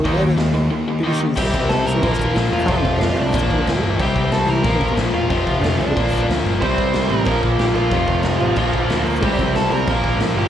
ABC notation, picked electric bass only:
X:1
M:4/4
L:1/8
Q:1/4=184
K:Bblyd
V:1 name="Picked electric bass" clef=bass
_E,, E,, E,, E,, z4 | C,, C,, C,, C,, B,,, B,,, B,,, E,,, | F,,, F,,, F,,, C,, B,,, B,,, D,, G,,, | C,, C,, C,, C,, B,,, B,,, B,,, E,,, |
F,,, F,,, F,,, C,, B,,, B,,, D,, G,,, | C,, C,, C,, A,,, B,,, B,,, B,,, B,,, | F,,, F,,, F,,, A,,, B,,, B,,, D,, D,, | C,, C,, C,, C,, B,,, B,,, B,,, G,,, |]